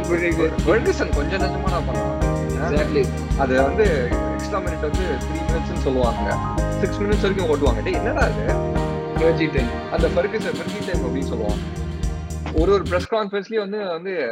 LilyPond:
<<
  \new Staff \with { instrumentName = "Upright piano" } { \time 4/4 \key ees \mixolydian \tempo 4 = 110 << { r1 | r1 | r2. <ees'' aes''>16 <f'' bes''>16 <g'' c'''>16 <bes'' ees'''>16~ | <bes'' ees'''>16 r2. r8. |
r1 | r1 | } \\ { <des ees' aes' des'' ees''>4 r4. <ees' aes' des'' f''>8. r16 <ees' aes' des'' ees''>16 r16 | <ees g' bes' c'' ees''>4. r4 <g' bes' c'' f''>8. r16 <des ees' aes' des'' ees''>8~ | <des ees' aes' des'' ees''>4 r2. | <aes, ees' aes' c'' ees''>4. r4 <ees' aes' c'' f''>8. r16 <ees f' g' bes' ees''>8 |
<ees f' g' bes' ees''>8 r16 <ees f' g' bes' ees''>8 r2 r8. | <f g ees'>4. r2 r8 | } >> }
  \new Staff \with { instrumentName = "Steel-string acoustic guitar" } { \time 4/4 \key ees \mixolydian <des aes des' ees' aes'>8 <des' ees' aes'>8 <des aes des' ees' aes'>8 <des' ees' aes'>8 <aes des' ees' aes'>8 <des' ees' aes'>8 <des aes des' ees' aes'>4 | <ees g bes c' g'>8 <bes c' g'>8 <ees g bes c' g'>8 <bes c' g'>8 <g bes c' g'>8 <bes c' g'>8 <ees g bes c' g'>8 <des aes des' ees' aes'>8~ | <des aes des' ees' aes'>8 <des' ees' aes'>8 <des aes des' ees' aes'>8 <des' ees' aes'>8 <aes des' ees' aes'>8 <des' ees' aes'>8 <des aes des' ees' aes'>4 | <aes, ees aes c' ees' aes'>8 <aes c' ees' aes'>8 <aes, ees aes c' ees' aes'>8 <aes c' ees' aes'>8 <aes c' ees' aes'>8 <aes c' ees' aes'>8 <aes, ees aes c' ees' aes'>8 <ees g bes ees' f'>8 |
<ees g bes ees' f'>8 r16 <bes ees' f'>8 r16 <bes ees' f'>8 r16 <g bes ees' f'>8 r4 r16 | r1 | }
  \new Staff \with { instrumentName = "String section" } { \time 4/4 \key ees \mixolydian <des des' ees' aes'>1 | <ees bes c' g'>2.~ <ees bes c' g'>8 <des des' ees' aes'>8~ | <des des' ees' aes'>1 | <aes c' ees'>2.~ <aes c' ees'>8 <ees bes f' g'>8~ |
<ees bes f' g'>1 | <ees bes f' g'>1 | }
  \new Staff \with { instrumentName = "Fingered electric bass" } { \clef bass \time 4/4 \key ees \mixolydian des,8 des,8 des,8 des,8 des,8 des,8 des,8 d,8 | ees,8 ees,8 ees,8 ees,8 ees,8 ees,8 ees,8 des,8~ | des,8 des,8 des,8 des,8 des,8 des,8 des,8 g,,8 | aes,,8 aes,,8 aes,,8 aes,,8 aes,,8 aes,,8 aes,,8 ees,8 |
ees,8 r16 ees,8 r16 ees,8 r16 ees,8 r4 r16 | ees,8 ees,8 ees,8 ees,8 ees,8 ees,8 ees,8 fes,8 | }
  \new DrumStaff \with { instrumentName = "Drums" } \drummode { \time 4/4 hh16 hh16 <hh tomfh>8 <hh bd sn>8 hh8 <hh bd>8 <hh tomfh>8 <hh bd sn>16 tomfh16 hh8 | <hh bd>16 hh16 <hh tomfh>8 <hh bd sn>8 hh16 hh16 <hh bd>8 <hh tomfh>8 <hh bd sn>8 <hh bd>8 | hh8 <hh tomfh>8 <hh bd sn>8 hh16 hh16 <hh bd>8 <hh tomfh>8 <hh bd sn>16 tomfh16 hh8 | <hh bd>16 hh16 <hh tomfh>8 <hh bd sn>8 hh16 <hh sn>16 <hh bd>8 <hh tomfh>8 <hh bd sn>16 tomfh16 <hh bd>8 |
<cymc bd sn>8. <bd sn>16 r8 <bd sn>8 r16 <cymc bd sn>8. sn16 sn16 sn16 sn16 | <hh bd>8 hh8 <hh bd sn>8 <hh tomfh>16 sn16 <hh bd>8 hh8 <bd sn>8 sn16 sn16 | }
>>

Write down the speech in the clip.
ஃபெர்குசன் கொஞ்சம் நெஜமாடா பண்ணா. எக்ஸாக்ட்லி அது வந்து எக்ஸ்ட்ரா மினிட் வந்து த்ரீ மினிட்ஸ்னு சொல்லுவாங்க. சிக்ஸ் மினிட்ஸ் வரைக்கும் ஓட்டுவாங்க. டேய் என்னடா இது? ஹேஜி டைம் அந்த ஃபெர்குஸ் ஃபெர்கி டைம் அப்படின்னு சொல்லுவான். ஒரு ஒரு பிரஸ் கான்ஃபரன்ஸ்லயும் வந்து வந்து